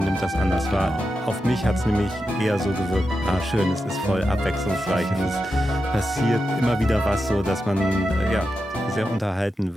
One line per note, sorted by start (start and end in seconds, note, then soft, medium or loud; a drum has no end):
0.00 0.30 A2 medium
0.00 0.44 G3 medium
0.00 0.44 C#4 medium
0.00 0.13 E4 soft
0.00 0.44 E4 medium
0.00 0.14 A4 soft
0.00 0.14 C#5 medium
0.00 0.68 G5 loud
0.00 0.14 G5 medium
0.00 pandeiro medium
0.00 tamborim medium
0.00 maracas medium
0.00 surdo soft
0.14 0.25 E4 medium
0.14 0.25 A4 medium
0.14 0.25 C#5 medium
0.14 0.25 G5 medium
0.14 pandeiro medium
0.14 maracas medium
0.14 surdo soft
0.33 0.95 E3 medium
0.33 pandeiro medium
0.33 high agogo medium
0.33 maracas medium
0.33 surdo loud
0.50 0.93 G3 medium
0.50 0.93 C#4 medium
0.50 0.94 E4 medium
0.50 0.64 A4 soft
0.50 0.65 C#5 soft
0.50 0.65 G5 soft
0.50 pandeiro soft
0.50 tamborim medium
0.50 high agogo medium
0.50 maracas soft
0.65 0.80 E4 medium
0.65 0.80 A4 medium
0.65 0.79 C#5 medium
0.65 1.28 F#5 loud
0.65 0.78 G5 medium
0.65 pandeiro medium
0.65 high agogo medium
0.65 maracas medium
0.80 0.97 A4 soft
0.80 0.96 C#5 soft
0.80 0.96 G5 soft
0.80 pandeiro medium
0.80 tamborim medium
0.80 maracas medium
0.80 surdo soft
0.98 1.60 B2 medium
0.98 1.25 A3 medium
0.98 1.28 D#4 medium
0.98 1.26 D#4 medium
0.98 1.26 F#4 medium
0.98 1.29 A4 medium
0.98 1.29 B4 medium
0.98 1.30 D#5 medium
0.98 pandeiro medium
0.98 tamborim medium
0.98 low agogo medium
0.98 maracas medium
0.98 surdo medium
1.16 pandeiro soft
1.16 tamborim medium
1.16 maracas soft
1.29 1.71 A3 medium
1.29 1.43 D#4 soft
1.29 1.72 D#4 medium
1.29 1.72 F#4 medium
1.29 1.43 A4 medium
1.29 1.43 B4 medium
1.29 1.44 D#5 medium
1.29 1.37 F#5 loud
1.29 pandeiro medium
1.29 tamborim medium
1.29 low agogo medium
1.29 maracas medium
1.44 1.59 F#3 loud
1.44 1.54 D#4 medium
1.44 1.55 A4 medium
1.44 1.55 B4 medium
1.44 1.55 D#5 medium
1.44 1.61 G5 medium
1.44 pandeiro medium
1.44 maracas medium
1.44 surdo soft
1.63 2.24 F#3 medium
1.63 2.14 F#5 loud
1.63 pandeiro medium
1.63 tamborim medium
1.63 maracas medium
1.63 surdo medium
1.79 2.21 B2 medium
1.79 1.94 A4 medium
1.79 1.94 B4 medium
1.79 1.94 D#5 medium
1.79 pandeiro soft
1.79 high agogo medium
1.79 maracas soft
1.94 2.24 A3 medium
1.94 2.10 D#4 soft
1.94 2.25 D#4 medium
1.94 2.25 F#4 medium
1.94 2.10 A4 medium
1.94 2.09 B4 medium
1.94 2.08 D#5 medium
1.94 pandeiro medium
1.94 tamborim medium
1.94 high agogo medium
1.94 maracas medium
2.09 2.26 A4 soft
2.09 2.26 B4 soft
2.09 2.25 D#5 medium
2.09 2.27 E5 medium
2.09 pandeiro medium
2.09 maracas medium
2.09 surdo soft
2.28 2.89 B2 medium
2.28 2.55 G#3 medium
2.28 2.55 D4 medium
2.28 2.58 E4 medium
2.28 2.55 E4 medium
2.28 2.58 G#4 medium
2.28 2.59 B4 medium
2.28 2.59 D5 medium
2.28 2.61 G#5 loud
2.28 pandeiro medium
2.28 tamborim medium
2.28 low agogo medium
2.28 maracas medium
2.28 surdo medium
2.46 pandeiro soft
2.46 maracas soft
2.59 3.03 G#3 medium
2.59 3.03 D4 medium
2.59 2.72 E4 medium
2.59 3.03 E4 medium
2.59 2.73 G#4 medium
2.59 2.74 B4 medium
2.59 2.74 D5 medium
2.59 2.93 F#5 medium
2.59 pandeiro medium
2.59 tamborim medium
2.59 maracas medium
2.59 surdo soft
2.74 2.84 E4 medium
2.74 2.84 G#4 medium
2.74 2.84 B4 medium
2.74 2.85 D5 medium
2.74 pandeiro medium
2.74 maracas medium
2.74 surdo soft
2.92 3.54 B2 medium
2.92 3.00 B5 loud
2.92 pandeiro medium
2.92 high agogo medium
2.92 maracas medium
2.92 surdo loud
2.99 3.06 C#6 loud
3.07 3.52 G#3 medium
3.07 3.52 D4 medium
3.07 3.53 E4 medium
3.07 3.22 G#4 soft
3.07 3.22 B4 soft
3.07 3.23 D5 soft
3.07 3.43 B5 loud
3.07 pandeiro soft
3.07 tamborim medium
3.07 high agogo medium
3.07 maracas soft
3.22 3.38 E4 medium
3.22 3.38 G#4 medium
3.22 3.37 B4 medium
3.22 3.36 D5 medium
3.22 pandeiro medium
3.22 high agogo medium
3.22 maracas medium
3.37 3.55 G#4 soft
3.37 3.55 B4 soft
3.37 3.54 D5 medium
3.37 3.55 G#5 loud
3.37 pandeiro medium
3.37 tamborim medium
3.37 maracas medium
3.37 surdo soft
3.56 4.19 C#3 medium
3.56 3.76 G#3 medium
3.56 3.76 B3 medium
3.56 3.87 F4 medium
3.56 3.77 F4 medium
3.56 3.88 B4 medium
3.56 3.88 C#5 medium
3.56 3.89 F5 medium
3.56 3.72 B5 loud
3.56 pandeiro medium
3.56 tamborim medium
3.56 low agogo medium
3.56 maracas medium
3.56 surdo medium
3.76 pandeiro soft
3.76 tamborim medium
3.76 maracas soft
3.88 4.49 G#3 medium
3.88 4.49 B3 medium
3.88 4.03 F4 medium
3.88 4.49 F4 medium
3.88 4.03 B4 medium
3.88 4.04 C#5 medium
3.88 4.04 F5 medium
3.88 4.04 A#5 loud
3.88 pandeiro medium
3.88 tamborim medium
3.88 low agogo medium
4.03 4.18 G#2 loud
4.03 4.14 F4 medium
4.03 4.14 B4 medium
4.03 4.14 C#5 medium
4.03 4.14 F5 medium
4.03 pandeiro medium
4.03 maracas medium
4.03 surdo soft
4.22 4.84 G#2 medium
4.22 4.29 F5 medium
4.22 pandeiro medium
4.22 tamborim medium
4.22 maracas medium
4.22 surdo loud
4.29 4.36 D#5 medium
4.37 4.79 C#3 medium
4.37 4.53 B4 medium
4.37 4.53 C#5 medium
4.37 4.69 F5 loud
4.37 4.53 F5 medium
4.37 pandeiro soft
4.37 high agogo medium
4.37 maracas soft
4.53 4.75 G#3 medium
4.53 4.75 B3 medium
4.53 4.68 F4 medium
4.53 4.75 F4 medium
4.53 4.69 B4 medium
4.53 4.68 C#5 medium
4.53 4.68 F5 medium
4.53 pandeiro medium
4.53 tamborim medium
4.53 high agogo medium
4.69 4.85 B4 soft
4.69 4.85 C#5 soft
4.69 5.15 E5 loud
4.69 4.85 F5 soft
4.69 pandeiro medium
4.69 maracas medium
4.69 surdo soft
4.86 5.48 F#3 medium
4.86 5.06 C#4 medium
4.86 5.06 E4 medium
4.86 5.17 F#4 medium
4.86 5.18 A#4 medium
4.86 5.06 A#4 medium
4.86 5.18 C#5 medium
4.86 5.19 E5 medium
4.86 pandeiro medium
4.86 tamborim medium
4.86 low agogo medium
4.86 maracas medium
4.86 surdo medium
5.04 pandeiro soft
5.04 maracas soft
5.18 5.62 C#4 medium
5.18 5.62 E4 medium
5.18 5.31 F#4 medium
5.18 5.32 A#4 medium
5.18 5.62 A#4 medium
5.18 5.32 C#5 medium
5.18 5.33 E5 medium
5.18 5.98 F#5 loud
5.18 pandeiro medium
5.18 tamborim medium
5.18 surdo soft
5.33 5.43 F#4 medium
5.33 5.43 A#4 medium
5.33 5.43 C#5 medium
5.33 5.44 E5 medium
5.33 pandeiro medium
5.33 maracas medium
5.33 surdo soft
5.52 6.13 C#3 medium
5.52 pandeiro medium
5.52 high agogo medium
5.52 maracas medium
5.52 surdo loud
5.68 6.12 C#4 medium
5.68 6.12 E4 medium
5.68 6.12 A#4 medium
5.68 5.82 A#4 soft
5.68 5.83 C#5 soft
5.68 5.83 E5 soft
5.68 pandeiro soft
5.68 tamborim medium
5.68 high agogo medium
5.68 maracas soft
5.83 5.98 F#4 medium
5.83 5.98 A#4 medium
5.83 5.97 C#5 medium
5.83 5.96 E5 medium
5.83 pandeiro medium
5.83 high agogo medium
5.98 6.15 A#4 soft
5.98 6.14 C#5 soft
5.98 6.14 E5 soft
5.98 6.83 F#5 loud
5.98 pandeiro medium
5.98 tamborim medium
5.98 maracas medium
5.98 surdo soft
6.16 6.57 C#3 loud
6.16 6.78 F#3 medium
6.16 6.43 C#4 medium
6.16 6.43 E4 medium
6.16 6.46 F#4 medium
6.16 6.44 A#4 medium
6.16 6.47 A#4 medium
6.16 6.47 C#5 medium
6.16 6.48 E5 medium
6.16 pandeiro medium
6.16 tamborim medium
6.16 low agogo medium
6.16 maracas medium
6.16 surdo medium
6.34 pandeiro soft
6.34 tamborim medium
6.34 maracas soft
6.47 6.90 C#4 medium
6.47 6.90 E4 medium
6.47 6.60 F#4 soft
6.47 6.61 A#4 medium
6.47 6.90 A#4 medium
6.47 6.61 C#5 soft
6.47 6.61 E5 medium
6.47 pandeiro medium
6.47 tamborim medium
6.47 low agogo medium
6.47 maracas medium
6.62 6.77 C#3 loud
6.62 6.72 F#4 medium
6.62 6.72 A#4 medium
6.62 6.72 C#5 medium
6.62 6.72 E5 medium
6.62 pandeiro medium
6.62 maracas medium
6.62 surdo soft
6.81 6.95 C#3 medium
6.81 7.32 E5 loud
6.81 pandeiro medium
6.81 tamborim medium
6.81 maracas medium
6.81 surdo loud
6.96 7.39 C3 medium
6.96 7.11 A#4 medium
6.96 7.12 C#5 medium
6.96 7.11 E5 medium
6.96 pandeiro soft
6.96 high agogo medium
6.96 maracas soft
7.12 7.42 C#4 medium
7.12 7.42 E4 medium
7.12 7.27 F#4 soft
7.12 7.27 A#4 medium
7.12 7.43 A#4 medium
7.12 7.26 C#5 medium
7.12 7.25 E5 medium
7.12 pandeiro medium
7.12 tamborim medium
7.12 high agogo medium
7.12 maracas medium
7.26 7.44 A#4 soft
7.26 7.43 C#5 soft
7.26 7.37 D5 medium
7.26 7.43 E5 soft
7.26 pandeiro medium
7.26 maracas medium
7.26 surdo soft
7.44 8.07 B2 medium
7.44 7.73 A3 medium
7.44 7.75 D4 medium
7.44 7.73 D4 medium
7.44 7.73 F#4 medium
7.44 7.75 A4 medium
7.44 7.76 B4 medium
7.44 7.77 D5 medium
7.44 7.61 F#5 loud
7.44 pandeiro medium
7.44 tamborim medium
7.44 low agogo medium
7.44 maracas medium
7.44 surdo medium
7.63 pandeiro soft
7.63 maracas soft
7.76 7.88 A3 medium
7.76 7.90 D4 medium
7.76 7.88 D4 medium
7.76 7.89 F#4 medium
7.76 7.90 A4 medium
7.76 7.90 B4 medium
7.76 7.91 D5 medium
7.76 8.39 E5 loud
7.76 pandeiro medium
7.76 tamborim medium
7.76 maracas medium
7.76 surdo soft
7.91 8.20 A3 medium
7.91 8.02 D4 medium
7.91 8.20 D4 medium
7.91 8.21 F#4 medium
7.91 8.02 A4 medium
7.91 8.02 B4 medium
7.91 8.02 D5 medium
7.91 pandeiro medium
7.91 maracas medium
7.91 surdo soft
8.10 8.72 F#3 medium
8.10 pandeiro medium
8.10 high agogo medium
8.10 maracas medium
8.10 surdo loud
8.27 8.70 A3 medium
8.27 8.71 D4 medium
8.27 8.71 F#4 medium
8.27 8.41 A4 soft
8.27 8.42 B4 soft
8.27 8.41 D5 soft
8.27 pandeiro soft
8.27 tamborim medium
8.27 high agogo medium
8.27 maracas soft
8.41 8.57 D4 medium
8.41 8.57 A4 medium
8.41 8.56 B4 medium
8.41 8.55 D5 medium
8.41 pandeiro medium
8.41 high agogo medium
8.41 maracas medium
8.45 9.08 D5 loud
8.56 8.73 A4 soft
8.56 8.73 B4 soft
8.56 8.73 D5 medium
8.56 pandeiro medium
8.56 tamborim medium
8.56 maracas medium
8.56 surdo soft
8.74 9.19 B2 medium
8.74 9.02 G3 medium
8.74 9.03 D4 medium
8.74 9.05 E4 medium
8.74 9.03 E4 medium
8.74 9.05 G4 medium
8.74 9.05 B4 medium
8.74 9.06 D5 medium
8.74 pandeiro medium
8.74 tamborim medium
8.74 low agogo medium
8.74 maracas medium
8.74 surdo medium
8.92 pandeiro soft
8.92 tamborim medium
8.92 maracas soft
9.06 9.19 G3 medium
9.06 9.19 D4 medium
9.06 9.19 E4 medium
9.06 9.19 G4 medium
9.06 9.19 B4 medium
9.06 9.19 D5 medium
9.06 9.16 D5 medium
9.06 pandeiro medium
9.06 tamborim medium
9.06 low agogo medium